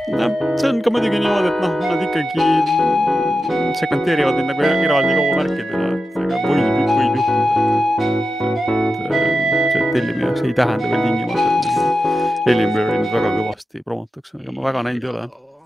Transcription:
Already playing: D#5
0.12 C#3 D#4 E4 G#4 B4
0.40 C#3 D#4 E4 G#4 B4
0.96 C#3 D#4 E4 G#4 B4
1.24 D#4 F#4 G#4 B4
1.81 F#5
2.37 E3 C#4 F#4 G#4 B4 G#5
2.65 G#5
2.79 E3 C#4 F#4 G#4 B4
3.07 E3 C#4 F#4 G#4 B4
3.42 G#5
3.49 E3 C#4 F#4 G#4 B4 F#5
3.91 E3 C#4 F#4 G#4 B4
4.05 F#5
4.19 E3 C#4 F#4 G#4 B4
4.61 F#3 C#4 E4 G#4 A#4 E5
5.03 F#3 C#4 E4 G#4 A#4
5.31 F#3 C#4 E4 G#4 A#4
5.39 C5
5.47 C#5
5.73 F#3 C#4 E4 G#4 A#4
6.15 F#3 C#4 E4 G#4 A#4
6.30 F#5
6.43 F#3 C#4 E4 G#4 A#4
6.57 A2 C#4 E4 F#4 B4
6.87 G#5
7.15 G#5
7.27 A2 C#4 E4 F#4 B4
7.56 A2 C#4 E4 F#4 B4
7.98 A2 C#4 E4 F#4 B4 F#5
8.40 A2 C#4 E4 F#4 B4
8.55 F#5
8.68 A2 C#4 E4 F#4 A4
9.10 C#3 D#4 E4 G#4 B4 E5
9.52 C#3 D#4 E4 G#4 B4
9.80 C#3 D#4 E4 G#4 B4
9.95 C#5
10.22 C#3 D#4 E4 G#4 B4
10.64 C#3 D#4 E4 G#4 B4
10.79 F#5
10.92 C#3 D#4 E4 G#4 B4
11.28 G5
11.34 E3 C#4 F#4 G#4 B4 G#5
11.63 G#5
11.76 E3 C#4 F#4 G#4 B4
12.04 E3 C#4 F#4 G#4 B4
12.46 E3 C#4 F#4 G#4 B4 F#5
12.88 E3 C#4 F#4 G#4 B4
13.03 F#5
13.16 E3 C#4 F#4 G#4 B4

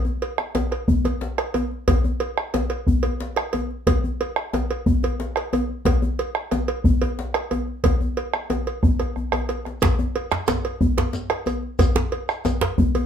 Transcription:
0.05 djembe slap, djembe tone
0.22 cowbell
0.38 bombo rim, djembe slap
0.55 bombo rim, cowbell, djembe slap, djembe tone
0.71 bombo rim, cowbell, djembe slap
0.88 bombo low, djembe bass
1.04 bombo rim, cowbell, djembe slap, djembe tone
1.21 djembe slap
1.38 bombo rim, cowbell
1.54 bombo rim, cowbell, djembe tone
1.72 djembe slap
1.88 bombo low, cowbell, djembe slap, djembe bass
2.04 djembe slap, djembe tone
2.20 cowbell, djembe slap
2.38 bombo rim
2.54 bombo rim, cowbell, djembe slap, djembe tone
2.70 cowbell
2.87 bombo low, djembe bass
3.03 cowbell, djembe tone
3.20 djembe slap
3.36 bombo rim, cowbell
3.53 cowbell, djembe tone
3.71 djembe slap
3.87 bombo low, cowbell, djembe slap, djembe bass
4.04 djembe slap, djembe tone
4.20 cowbell, djembe slap
4.36 bombo rim
4.53 bombo rim, cowbell, djembe slap, djembe tone
4.71 cowbell
4.86 bombo low, djembe bass
5.03 cowbell, djembe tone
5.20 djembe slap
5.36 bombo rim, cowbell
5.53 cowbell, djembe tone
5.69 djembe slap
5.85 bombo low, cowbell, djembe slap, djembe bass
6.02 djembe slap, djembe tone
6.19 cowbell, djembe slap
6.35 bombo rim
6.51 bombo rim, cowbell, djembe slap, djembe tone
6.68 cowbell
6.84 bombo low, djembe bass
7.02 cowbell, djembe tone
7.19 djembe slap
7.34 bombo rim, cowbell
7.51 cowbell, djembe tone
7.68 djembe slap
7.84 bombo low, cowbell, djembe slap, djembe bass
8.01 djembe tone
8.17 cowbell
8.34 bombo rim, djembe slap
8.50 cowbell, djembe slap, djembe tone
8.67 cowbell, djembe slap
8.83 bombo rim, bombo low, djembe bass
9.00 bombo rim, cowbell, djembe tone
9.16 bombo rim, djembe bass
9.32 bombo rim, cowbell, djembe bass
9.49 cowbell, djembe slap
9.65 bombo rim, djembe slap
9.82 bombo low, cowbell, djembe slap, djembe bass, shekere
9.99 djembe slap, djembe tone
10.15 cowbell, djembe slap
10.31 bombo rim, djembe slap, shekere
10.47 bombo rim, cowbell, djembe slap, djembe tone, shekere
10.65 cowbell
10.81 bombo low, djembe bass
10.97 cowbell, djembe slap, djembe tone
11.13 djembe slap, shekere
11.30 bombo rim, cowbell
11.46 cowbell, djembe tone, shekere
11.63 djembe slap
11.79 bombo low, cowbell, djembe slap, djembe bass, shekere
11.96 djembe slap, djembe tone
12.12 cowbell, djembe slap
12.29 bombo rim, shekere
12.45 bombo rim, cowbell, djembe slap, djembe tone, shekere
12.61 cowbell, djembe slap
12.78 bombo low, djembe bass
12.95 cowbell, djembe tone

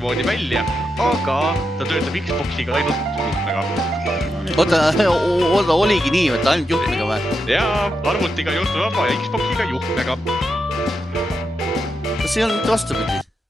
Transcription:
Already playing: A1
0.08 D3 F#3 C4 E4 F#4 A4, snare, ride
0.15 E4 F#4 B4
0.23 E2, snare, ride
0.52 D3 F#3 C4 E4 F#4 C5 A5, kick, snare, ride
0.67 D2 A5, kick, ride
0.96 D3 F#3 C4 E4 F#4 C5, snare, ride
1.04 E4 F#4 D5
1.12 F#2 A5, snare, ride
1.40 D3 F#3 C4 E4 F#4 B4 G5, snare, ride
1.56 G2, kick, snare, ride
1.84 G3 B3 F4 A4 B4, snare, ride
1.91 F4 A4 B4
2.00 F2, snare, ride
2.28 G3 B3 F4 A4 D5, kick, snare, ride
2.44 E2, kick, ride
2.72 G3 B3 F4 A4 B4 A5, snare, ride
2.77 F4 A4 A#5
2.81 D5
2.88 D2 G5, snare, ride
3.05 F5
3.16 G3 B3 F4 A4 D5 A5, snare, ride
3.20 A#5
3.32 G2 G5, kick, ride
3.49 F5
3.61 G3 B3 F4 A4 B4 A#5, snare, ride
3.69 F4 A4 B4
3.76 E2 G5, snare, ride
3.92 F5
4.05 G3 B3 F4 A4 B4 D5, snare, ride
4.21 D2, kick, ride
4.49 D3 F#3 C4 E4 F#4 C5, snare, ride
4.57 E4 F#4 C5
4.65 A1, snare
4.81 snare
4.93 D3 F#3 C4 E4 F#4 A4, snare
5.09 G1 A#4, kick, crash
5.38 G3 B3 F4 A4 B4, snare, closed hi-hat
5.45 F4 A4 B4
5.53 B1, snare, closed hi-hat
5.82 G3 B3 F4 A4 B4 D5, kick, snare, closed hi-hat
5.98 A1 C#5, kick, closed hi-hat
6.27 G3 B3 F4 A4 B4, snare, closed hi-hat
6.34 F4 A4 D5
6.42 F1, snare, closed hi-hat
6.71 G3 B3 F4 A4 B4, snare, closed hi-hat
6.86 G1 G4, kick, closed hi-hat
7.16 G3 B3 F4 A4 D5, snare, closed hi-hat
7.23 F4 A4 D5
7.31 B1, snare, closed hi-hat
7.59 G3 B3 F4 G4 A4 B4, kick, snare, closed hi-hat
7.75 D2 A#4, kick, closed hi-hat
7.92 D5
8.04 G3 B3 F4 A4 B4 D5, snare, closed hi-hat
8.11 F4 A4 B4
8.19 F2, snare, closed hi-hat
8.48 G3 B3 F4 A4 D5, snare, closed hi-hat
8.64 G2 C#5, kick, closed hi-hat
8.92 G3 B3 F4 A4 B4, snare, closed hi-hat
9.00 F4 A4 D5
9.08 A2, snare, closed hi-hat
9.36 G3 B3 F4 A4 B4, kick, snare, closed hi-hat
9.52 F2 A#4, kick, closed hi-hat
9.81 G3 B3 F4 A4 B4, snare, closed hi-hat
9.89 F4 A4 B4
9.97 E2, snare, closed hi-hat
10.26 G3 B3 F4 A4 B4, snare, closed hi-hat
10.41 D2 D5, kick, closed hi-hat
10.69 G3 B3 F4 A4 B4, snare, closed hi-hat
10.77 F4 A4 D5
10.86 F2, snare, closed hi-hat
11.12 B3 F4 A4 D5, kick, closed hi-hat
11.16 G3 A#4, snare
11.30 E2 D5, kick, closed hi-hat
11.59 G3 B3 F4 G4 A4 B4, snare, closed hi-hat
11.66 F4 A4 B4
11.75 D2 G4, snare, closed hi-hat
12.03 G3 B3 F4 A4 D5, snare, closed hi-hat
12.19 C2 D5, kick, snare, closed hi-hat
12.48 C3 A#3 D4 E4 A#4 D5 E5, muted fingered electric bass stroke, snare, closed hi-hat
12.55 E4 A#4 C5
12.63 A#1, snare, closed hi-hat
12.93 C3 A#3 D4 E4 A#4 C5 E5, kick, snare, closed hi-hat
13.08 G1 G5, kick, closed hi-hat

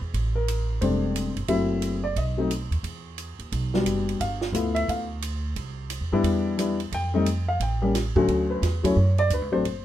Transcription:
0.01 E2
0.14 A1, kick, ride
0.35 A#4
0.48 hi-hat pedal, ride
0.81 E1 G3 A3 C4 D4 C5, kick, ride
1.16 hi-hat pedal, ride
1.36 G1, ride
1.48 F#1 F#3 A3 C4 E4 E5, kick, ride
1.82 hi-hat pedal, ride
2.04 D5
2.16 B1 D#5, kick, ride
2.37 F#3 A3 C4 D#4
2.51 hi-hat pedal, ride
2.71 D#2, ride
2.83 E2, kick, ride
3.18 hi-hat pedal, ride
3.39 D#2, ride
3.52 B1, kick, ride
3.74 G3 B3 D4 F#4, snare
3.85 F#1, hi-hat pedal, ride
4.09 ride
4.20 G1 F5, kick, ride
4.41 snare
4.52 D2 A3 B3 E4 F4, hi-hat pedal, ride
4.75 E5, ride
4.88 D2 F5, kick, ride
5.22 hi-hat pedal, ride
5.56 C2, kick, ride
5.90 hi-hat pedal, ride
6.01 E2
6.12 G2 G3 B3 D4 E4
6.23 E2, kick, ride
6.58 G3 B3 D4 E4, hi-hat pedal, ride
6.80 ride
6.92 F2 G5, kick, ride
7.14 G3 A3 C4 D#4
7.26 hi-hat pedal, ride
7.48 F5
7.60 A1 G5, kick, ride
7.82 G3 A#3 C#4 G4
7.95 snare, hi-hat pedal, ride
8.16 D2 A2 F#3 A3 C#4 F#4, kick
8.28 D2, kick, ride
8.50 B4
8.62 E2, kick, snare, hi-hat pedal, ride
8.83 F#3 A3 C#4 E4 C#5, kick, ride
8.96 F#2, kick
9.18 D5, ride
9.30 D2 B4, kick, hi-hat pedal, ride
9.42 C#2
9.52 A1 F#3 A3 C4 D4 C5
9.65 F#1, kick, ride

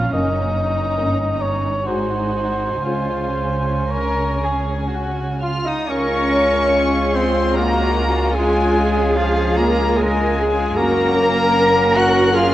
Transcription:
Already playing: A#1 C#4 F4 F5 A#5
0.13 F#1 F#2 A#3 C#4 D#4 D#5 A#5
0.97 G1 G2 A#3 C#4
1.42 C#5
1.87 G#1 G#2 G#3 D#4 F#4 C5 G#5
2.86 C#2 C#3 G#3 C#4 F4 C5
3.90 A#4 C#5
4.41 G#4
4.92 F#4
5.41 F4 F5 F6
5.65 D#4 D#5 D#6
5.87 C#2 G#3 C#4 F4 A#4 C#5 C#6
6.75 G#4
7.14 C4 C5 C6
7.56 A#3 F#4 A#4 A#5
8.35 G#3 F4 G#4 G#5
8.77 G#4
9.17 F3 G#3 F4 F5
9.57 A#3 A#4 A#5
9.97 G#3 F4 G#4 A#4 G#5
10.39 G#4
10.78 F#1 F#3 A#3 C#4 F#4 A#4 A#5
11.18 A#4
11.96 F#4 F#5 F#6
12.34 F#3 F4 G#4 F5 F6

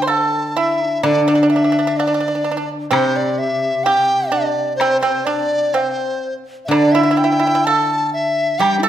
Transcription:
Already playing: D3
0.02 C5 C6
0.07 A4 A5, low woodblock
0.57 E4 E5
0.86 D4
1.03 D3 D4 D5, high woodblock
1.26 D4 D5
1.35 D4
1.43 D4
1.50 D4 E5
1.56 D4
1.64 D4
1.72 D4
1.79 D4
1.87 D4
1.97 D4 D5, low woodblock
2.07 D4
2.14 D4
2.20 D4
2.28 D4
2.35 D4
2.44 D4
2.51 D4
2.57 D4
2.91 C3 C4 C5, high woodblock
3.16 D5
3.38 E5
3.84 G4 G5, low woodblock
4.30 D4 D5
4.76 C5, high woodblock
4.81 C4
5.00 C4 C5
5.25 D4 D5
5.74 C4 C5, low woodblock
6.65 D3 D5 E5
6.71 D4, high woodblock
6.92 E4 E5
7.03 E4
7.11 E4
7.17 E4 G5
7.24 E4
7.32 E4
7.39 E4
7.47 E4
7.55 E4
7.65 A4 A5, low woodblock
8.13 E5
8.59 G3 G4 G5, high woodblock
8.79 D4 E4
8.83 A4 A5

